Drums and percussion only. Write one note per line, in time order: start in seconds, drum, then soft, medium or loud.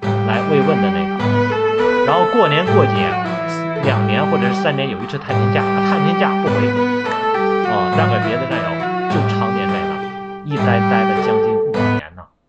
0.02 riq medium
0.02 darbuka dum medium
0.32 riq medium
0.32 darbuka tek medium
0.61 riq soft
0.61 darbuka tek medium
1.19 riq medium
1.19 darbuka dum medium
1.78 riq medium
1.78 darbuka tek medium
1.94 riq soft
2.09 riq soft
2.66 riq medium
2.66 darbuka dum loud
2.95 riq medium
2.95 darbuka tek medium
3.25 riq soft
3.25 darbuka tek medium
3.83 riq medium
3.83 darbuka dum loud
4.12 riq soft
4.12 darbuka ka soft
4.41 riq soft
4.41 darbuka tek medium
4.56 riq soft
4.56 darbuka ka soft
4.70 riq soft
4.70 darbuka tek medium
4.85 darbuka ka medium
5.00 riq soft
5.00 darbuka tek medium
5.14 darbuka ka medium
5.29 riq medium
5.29 darbuka dum medium
5.59 riq soft
5.59 darbuka tek medium
5.88 riq soft
5.88 darbuka tek medium
6.45 riq medium
6.45 darbuka dum medium
7.04 riq soft
7.04 darbuka tek medium
7.19 riq soft
7.19 darbuka ka soft
7.35 riq soft
7.91 riq medium
7.91 darbuka dum medium
8.22 riq soft
8.22 darbuka tek medium
8.51 riq soft
8.51 darbuka tek medium
9.10 riq medium
9.10 darbuka dum medium
9.69 riq medium
9.69 darbuka tek medium
9.84 riq soft
9.84 darbuka ka soft
9.98 riq soft
10.29 darbuka ka soft
10.56 riq medium
10.56 darbuka dum medium
10.87 darbuka tek medium
11.16 riq medium
11.16 darbuka tek medium
11.74 riq medium
11.74 darbuka dum medium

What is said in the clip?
来慰问的那个。然后过年过节，两年或者是三年有一次探亲假，探亲假不回。啊，让给别的战友，就常年在那儿一待待了将近五年呢，